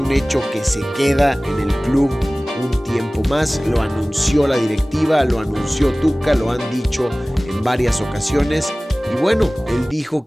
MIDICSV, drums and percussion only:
0, 0, Header, 1, 2, 480
1, 0, Start_track
1, 0, Key_signature, -2, "minor"
1, 0, Tempo, 514580
1, 1587, Time_signature, 4, 2, 24, 8
1, 9245, End_track
2, 0, Start_track
2, 0, Title_t, "Drums"
2, 47, Note_on_c, 9, 82, 65
2, 48, Note_on_c, 9, 42, 52
2, 140, Note_off_c, 9, 82, 0
2, 141, Note_off_c, 9, 42, 0
2, 149, Note_on_c, 9, 36, 101
2, 160, Note_on_c, 9, 82, 71
2, 161, Note_on_c, 9, 38, 112
2, 242, Note_off_c, 9, 36, 0
2, 253, Note_off_c, 9, 82, 0
2, 255, Note_off_c, 9, 38, 0
2, 288, Note_on_c, 9, 82, 56
2, 300, Note_on_c, 9, 42, 40
2, 381, Note_off_c, 9, 82, 0
2, 393, Note_off_c, 9, 42, 0
2, 404, Note_on_c, 9, 42, 73
2, 497, Note_off_c, 9, 42, 0
2, 529, Note_on_c, 9, 42, 46
2, 529, Note_on_c, 9, 82, 59
2, 622, Note_off_c, 9, 42, 0
2, 622, Note_off_c, 9, 82, 0
2, 625, Note_on_c, 9, 42, 98
2, 628, Note_on_c, 9, 36, 107
2, 635, Note_on_c, 9, 82, 64
2, 718, Note_off_c, 9, 42, 0
2, 721, Note_off_c, 9, 36, 0
2, 728, Note_off_c, 9, 82, 0
2, 758, Note_on_c, 9, 42, 43
2, 765, Note_on_c, 9, 82, 48
2, 852, Note_off_c, 9, 42, 0
2, 858, Note_off_c, 9, 82, 0
2, 872, Note_on_c, 9, 82, 53
2, 884, Note_on_c, 9, 42, 52
2, 965, Note_off_c, 9, 82, 0
2, 977, Note_off_c, 9, 42, 0
2, 1006, Note_on_c, 9, 42, 45
2, 1009, Note_on_c, 9, 82, 52
2, 1100, Note_off_c, 9, 42, 0
2, 1103, Note_off_c, 9, 82, 0
2, 1108, Note_on_c, 9, 36, 127
2, 1114, Note_on_c, 9, 82, 73
2, 1118, Note_on_c, 9, 38, 123
2, 1201, Note_off_c, 9, 36, 0
2, 1207, Note_off_c, 9, 82, 0
2, 1211, Note_off_c, 9, 38, 0
2, 1240, Note_on_c, 9, 42, 61
2, 1251, Note_on_c, 9, 82, 53
2, 1333, Note_off_c, 9, 42, 0
2, 1342, Note_off_c, 9, 82, 0
2, 1342, Note_on_c, 9, 82, 48
2, 1356, Note_on_c, 9, 46, 67
2, 1435, Note_off_c, 9, 82, 0
2, 1449, Note_off_c, 9, 46, 0
2, 1478, Note_on_c, 9, 82, 60
2, 1493, Note_on_c, 9, 42, 42
2, 1571, Note_off_c, 9, 82, 0
2, 1587, Note_off_c, 9, 42, 0
2, 1587, Note_on_c, 9, 82, 76
2, 1588, Note_on_c, 9, 42, 76
2, 1589, Note_on_c, 9, 36, 107
2, 1680, Note_off_c, 9, 82, 0
2, 1681, Note_off_c, 9, 42, 0
2, 1682, Note_off_c, 9, 36, 0
2, 1713, Note_on_c, 9, 42, 46
2, 1719, Note_on_c, 9, 82, 47
2, 1807, Note_off_c, 9, 42, 0
2, 1812, Note_off_c, 9, 82, 0
2, 1827, Note_on_c, 9, 82, 46
2, 1836, Note_on_c, 9, 42, 53
2, 1921, Note_off_c, 9, 82, 0
2, 1929, Note_off_c, 9, 42, 0
2, 1967, Note_on_c, 9, 42, 54
2, 1967, Note_on_c, 9, 82, 57
2, 2060, Note_off_c, 9, 82, 0
2, 2061, Note_off_c, 9, 42, 0
2, 2068, Note_on_c, 9, 36, 95
2, 2070, Note_on_c, 9, 82, 74
2, 2080, Note_on_c, 9, 38, 99
2, 2161, Note_off_c, 9, 36, 0
2, 2163, Note_off_c, 9, 82, 0
2, 2173, Note_off_c, 9, 38, 0
2, 2198, Note_on_c, 9, 82, 53
2, 2215, Note_on_c, 9, 42, 40
2, 2291, Note_off_c, 9, 82, 0
2, 2308, Note_off_c, 9, 42, 0
2, 2318, Note_on_c, 9, 42, 72
2, 2411, Note_off_c, 9, 42, 0
2, 2440, Note_on_c, 9, 82, 56
2, 2447, Note_on_c, 9, 42, 45
2, 2534, Note_off_c, 9, 82, 0
2, 2540, Note_off_c, 9, 42, 0
2, 2541, Note_on_c, 9, 82, 64
2, 2542, Note_on_c, 9, 42, 99
2, 2547, Note_on_c, 9, 36, 103
2, 2635, Note_off_c, 9, 82, 0
2, 2636, Note_off_c, 9, 42, 0
2, 2640, Note_off_c, 9, 36, 0
2, 2675, Note_on_c, 9, 42, 41
2, 2677, Note_on_c, 9, 82, 53
2, 2768, Note_off_c, 9, 42, 0
2, 2770, Note_off_c, 9, 82, 0
2, 2787, Note_on_c, 9, 82, 47
2, 2796, Note_on_c, 9, 42, 53
2, 2880, Note_off_c, 9, 82, 0
2, 2889, Note_off_c, 9, 42, 0
2, 2920, Note_on_c, 9, 42, 44
2, 2928, Note_on_c, 9, 82, 50
2, 3013, Note_off_c, 9, 42, 0
2, 3022, Note_off_c, 9, 82, 0
2, 3022, Note_on_c, 9, 82, 72
2, 3027, Note_on_c, 9, 36, 116
2, 3039, Note_on_c, 9, 38, 111
2, 3115, Note_off_c, 9, 82, 0
2, 3120, Note_off_c, 9, 36, 0
2, 3132, Note_off_c, 9, 38, 0
2, 3154, Note_on_c, 9, 42, 60
2, 3155, Note_on_c, 9, 82, 56
2, 3247, Note_off_c, 9, 42, 0
2, 3249, Note_off_c, 9, 82, 0
2, 3257, Note_on_c, 9, 82, 53
2, 3271, Note_on_c, 9, 46, 75
2, 3350, Note_off_c, 9, 82, 0
2, 3364, Note_off_c, 9, 46, 0
2, 3396, Note_on_c, 9, 82, 60
2, 3406, Note_on_c, 9, 42, 43
2, 3489, Note_off_c, 9, 82, 0
2, 3499, Note_off_c, 9, 42, 0
2, 3504, Note_on_c, 9, 42, 77
2, 3507, Note_on_c, 9, 36, 112
2, 3510, Note_on_c, 9, 82, 74
2, 3598, Note_off_c, 9, 42, 0
2, 3600, Note_off_c, 9, 36, 0
2, 3603, Note_off_c, 9, 82, 0
2, 3634, Note_on_c, 9, 42, 45
2, 3644, Note_on_c, 9, 82, 49
2, 3727, Note_off_c, 9, 42, 0
2, 3737, Note_off_c, 9, 82, 0
2, 3739, Note_on_c, 9, 82, 49
2, 3755, Note_on_c, 9, 42, 57
2, 3832, Note_off_c, 9, 82, 0
2, 3848, Note_off_c, 9, 42, 0
2, 3887, Note_on_c, 9, 42, 51
2, 3887, Note_on_c, 9, 82, 59
2, 3980, Note_off_c, 9, 42, 0
2, 3980, Note_off_c, 9, 82, 0
2, 3981, Note_on_c, 9, 82, 74
2, 3987, Note_on_c, 9, 36, 107
2, 3994, Note_on_c, 9, 38, 112
2, 4075, Note_off_c, 9, 82, 0
2, 4080, Note_off_c, 9, 36, 0
2, 4088, Note_off_c, 9, 38, 0
2, 4120, Note_on_c, 9, 82, 56
2, 4133, Note_on_c, 9, 42, 43
2, 4213, Note_off_c, 9, 82, 0
2, 4226, Note_off_c, 9, 42, 0
2, 4233, Note_on_c, 9, 42, 73
2, 4326, Note_off_c, 9, 42, 0
2, 4356, Note_on_c, 9, 42, 45
2, 4361, Note_on_c, 9, 82, 57
2, 4450, Note_off_c, 9, 42, 0
2, 4452, Note_on_c, 9, 42, 104
2, 4454, Note_off_c, 9, 82, 0
2, 4463, Note_on_c, 9, 36, 112
2, 4468, Note_on_c, 9, 82, 74
2, 4545, Note_off_c, 9, 42, 0
2, 4556, Note_off_c, 9, 36, 0
2, 4561, Note_off_c, 9, 82, 0
2, 4587, Note_on_c, 9, 42, 42
2, 4596, Note_on_c, 9, 82, 47
2, 4680, Note_off_c, 9, 42, 0
2, 4689, Note_off_c, 9, 82, 0
2, 4707, Note_on_c, 9, 82, 48
2, 4711, Note_on_c, 9, 42, 57
2, 4800, Note_off_c, 9, 82, 0
2, 4805, Note_off_c, 9, 42, 0
2, 4838, Note_on_c, 9, 42, 43
2, 4844, Note_on_c, 9, 82, 46
2, 4931, Note_off_c, 9, 42, 0
2, 4937, Note_off_c, 9, 82, 0
2, 4945, Note_on_c, 9, 36, 127
2, 4950, Note_on_c, 9, 38, 116
2, 4952, Note_on_c, 9, 82, 78
2, 5039, Note_off_c, 9, 36, 0
2, 5043, Note_off_c, 9, 38, 0
2, 5045, Note_off_c, 9, 82, 0
2, 5068, Note_on_c, 9, 42, 59
2, 5094, Note_on_c, 9, 82, 53
2, 5161, Note_off_c, 9, 42, 0
2, 5180, Note_on_c, 9, 46, 61
2, 5187, Note_off_c, 9, 82, 0
2, 5188, Note_on_c, 9, 82, 50
2, 5273, Note_off_c, 9, 46, 0
2, 5281, Note_off_c, 9, 82, 0
2, 5317, Note_on_c, 9, 42, 38
2, 5325, Note_on_c, 9, 82, 59
2, 5410, Note_off_c, 9, 42, 0
2, 5415, Note_on_c, 9, 42, 71
2, 5418, Note_off_c, 9, 82, 0
2, 5426, Note_on_c, 9, 36, 97
2, 5440, Note_on_c, 9, 82, 83
2, 5508, Note_off_c, 9, 42, 0
2, 5519, Note_off_c, 9, 36, 0
2, 5533, Note_off_c, 9, 82, 0
2, 5541, Note_on_c, 9, 42, 40
2, 5568, Note_on_c, 9, 82, 45
2, 5635, Note_off_c, 9, 42, 0
2, 5661, Note_off_c, 9, 82, 0
2, 5668, Note_on_c, 9, 42, 59
2, 5673, Note_on_c, 9, 82, 48
2, 5761, Note_off_c, 9, 42, 0
2, 5766, Note_off_c, 9, 82, 0
2, 5805, Note_on_c, 9, 42, 53
2, 5808, Note_on_c, 9, 82, 64
2, 5898, Note_off_c, 9, 42, 0
2, 5902, Note_off_c, 9, 82, 0
2, 5909, Note_on_c, 9, 36, 113
2, 5916, Note_on_c, 9, 38, 111
2, 5920, Note_on_c, 9, 82, 74
2, 6002, Note_off_c, 9, 36, 0
2, 6010, Note_off_c, 9, 38, 0
2, 6013, Note_off_c, 9, 82, 0
2, 6048, Note_on_c, 9, 82, 53
2, 6052, Note_on_c, 9, 42, 40
2, 6141, Note_off_c, 9, 82, 0
2, 6146, Note_off_c, 9, 42, 0
2, 6165, Note_on_c, 9, 42, 75
2, 6258, Note_off_c, 9, 42, 0
2, 6288, Note_on_c, 9, 42, 44
2, 6295, Note_on_c, 9, 82, 62
2, 6381, Note_off_c, 9, 42, 0
2, 6382, Note_on_c, 9, 42, 87
2, 6389, Note_off_c, 9, 82, 0
2, 6389, Note_on_c, 9, 36, 114
2, 6399, Note_on_c, 9, 82, 70
2, 6476, Note_off_c, 9, 42, 0
2, 6482, Note_off_c, 9, 36, 0
2, 6492, Note_off_c, 9, 82, 0
2, 6514, Note_on_c, 9, 42, 44
2, 6535, Note_on_c, 9, 82, 53
2, 6607, Note_off_c, 9, 42, 0
2, 6629, Note_off_c, 9, 82, 0
2, 6641, Note_on_c, 9, 82, 49
2, 6642, Note_on_c, 9, 42, 52
2, 6734, Note_off_c, 9, 82, 0
2, 6735, Note_off_c, 9, 42, 0
2, 6772, Note_on_c, 9, 82, 52
2, 6776, Note_on_c, 9, 42, 46
2, 6865, Note_off_c, 9, 82, 0
2, 6869, Note_off_c, 9, 42, 0
2, 6873, Note_on_c, 9, 36, 121
2, 6873, Note_on_c, 9, 82, 76
2, 6886, Note_on_c, 9, 38, 120
2, 6966, Note_off_c, 9, 36, 0
2, 6966, Note_off_c, 9, 82, 0
2, 6979, Note_off_c, 9, 38, 0
2, 7004, Note_on_c, 9, 42, 60
2, 7015, Note_on_c, 9, 82, 53
2, 7017, Note_on_c, 9, 38, 33
2, 7098, Note_off_c, 9, 42, 0
2, 7109, Note_off_c, 9, 82, 0
2, 7111, Note_off_c, 9, 38, 0
2, 7116, Note_on_c, 9, 46, 67
2, 7120, Note_on_c, 9, 82, 48
2, 7209, Note_off_c, 9, 46, 0
2, 7214, Note_off_c, 9, 82, 0
2, 7253, Note_on_c, 9, 42, 43
2, 7258, Note_on_c, 9, 82, 59
2, 7347, Note_off_c, 9, 42, 0
2, 7351, Note_off_c, 9, 82, 0
2, 7352, Note_on_c, 9, 42, 67
2, 7353, Note_on_c, 9, 36, 106
2, 7361, Note_on_c, 9, 82, 79
2, 7445, Note_off_c, 9, 42, 0
2, 7446, Note_off_c, 9, 36, 0
2, 7455, Note_off_c, 9, 82, 0
2, 7477, Note_on_c, 9, 42, 47
2, 7494, Note_on_c, 9, 82, 53
2, 7570, Note_off_c, 9, 42, 0
2, 7587, Note_off_c, 9, 82, 0
2, 7601, Note_on_c, 9, 82, 44
2, 7608, Note_on_c, 9, 42, 60
2, 7694, Note_off_c, 9, 82, 0
2, 7701, Note_off_c, 9, 42, 0
2, 7734, Note_on_c, 9, 42, 49
2, 7734, Note_on_c, 9, 82, 64
2, 7828, Note_off_c, 9, 42, 0
2, 7828, Note_off_c, 9, 82, 0
2, 7830, Note_on_c, 9, 82, 66
2, 7833, Note_on_c, 9, 36, 104
2, 7851, Note_on_c, 9, 38, 104
2, 7923, Note_off_c, 9, 82, 0
2, 7927, Note_off_c, 9, 36, 0
2, 7944, Note_off_c, 9, 38, 0
2, 7960, Note_on_c, 9, 82, 51
2, 7985, Note_on_c, 9, 42, 40
2, 8053, Note_off_c, 9, 82, 0
2, 8078, Note_off_c, 9, 42, 0
2, 8087, Note_on_c, 9, 42, 73
2, 8180, Note_off_c, 9, 42, 0
2, 8201, Note_on_c, 9, 82, 58
2, 8210, Note_on_c, 9, 42, 46
2, 8294, Note_off_c, 9, 82, 0
2, 8301, Note_off_c, 9, 42, 0
2, 8301, Note_on_c, 9, 42, 98
2, 8308, Note_on_c, 9, 36, 106
2, 8311, Note_on_c, 9, 82, 69
2, 8395, Note_off_c, 9, 42, 0
2, 8402, Note_off_c, 9, 36, 0
2, 8405, Note_off_c, 9, 82, 0
2, 8433, Note_on_c, 9, 42, 44
2, 8442, Note_on_c, 9, 82, 51
2, 8526, Note_off_c, 9, 42, 0
2, 8535, Note_off_c, 9, 82, 0
2, 8548, Note_on_c, 9, 82, 44
2, 8556, Note_on_c, 9, 42, 54
2, 8641, Note_off_c, 9, 82, 0
2, 8650, Note_off_c, 9, 42, 0
2, 8676, Note_on_c, 9, 82, 46
2, 8689, Note_on_c, 9, 42, 47
2, 8769, Note_off_c, 9, 82, 0
2, 8782, Note_off_c, 9, 42, 0
2, 8784, Note_on_c, 9, 82, 67
2, 8789, Note_on_c, 9, 36, 119
2, 8796, Note_on_c, 9, 38, 116
2, 8877, Note_off_c, 9, 82, 0
2, 8882, Note_off_c, 9, 36, 0
2, 8890, Note_off_c, 9, 38, 0
2, 8915, Note_on_c, 9, 42, 56
2, 8923, Note_on_c, 9, 82, 54
2, 9009, Note_off_c, 9, 42, 0
2, 9016, Note_off_c, 9, 82, 0
2, 9029, Note_on_c, 9, 46, 67
2, 9029, Note_on_c, 9, 82, 49
2, 9122, Note_off_c, 9, 46, 0
2, 9122, Note_off_c, 9, 82, 0
2, 9161, Note_on_c, 9, 82, 63
2, 9165, Note_on_c, 9, 42, 43
2, 9245, Note_off_c, 9, 42, 0
2, 9245, Note_off_c, 9, 82, 0
2, 9245, End_track
0, 0, End_of_file